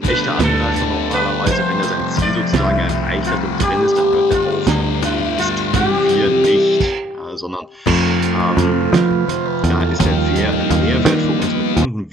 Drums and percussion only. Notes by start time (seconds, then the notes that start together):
0.03 kick, closed hi-hat, high conga
0.40 snare, closed hi-hat
0.74 closed hi-hat, high conga
1.09 closed hi-hat, low conga
1.46 kick, closed hi-hat, high conga
1.64 low conga
1.83 closed hi-hat
2.00 low conga
2.17 kick, closed hi-hat, high conga
2.54 snare, closed hi-hat
2.89 closed hi-hat, high conga
3.06 low conga
3.24 closed hi-hat, low conga
3.60 kick, closed hi-hat, high conga
3.78 low conga
3.96 closed hi-hat
4.13 low conga
4.31 kick, closed hi-hat, high conga
4.67 snare, closed hi-hat
5.02 closed hi-hat, high conga
5.20 low conga
5.38 closed hi-hat, low conga
5.73 kick, closed hi-hat, high conga
5.91 low conga
6.09 closed hi-hat
6.27 low conga
6.44 closed hi-hat, high conga
6.80 kick, crash
7.86 kick, crash, high conga
8.22 closed hi-hat
8.40 low conga
8.57 closed hi-hat, high conga
8.94 snare, closed hi-hat
9.11 low conga
9.28 closed hi-hat, high conga
9.64 closed hi-hat
9.81 low conga
9.99 kick, closed hi-hat, high conga
10.18 low conga
10.36 closed hi-hat
10.53 low conga
10.71 closed hi-hat, high conga
11.06 snare, closed hi-hat
11.24 low conga
11.42 closed hi-hat, high conga
11.77 closed hi-hat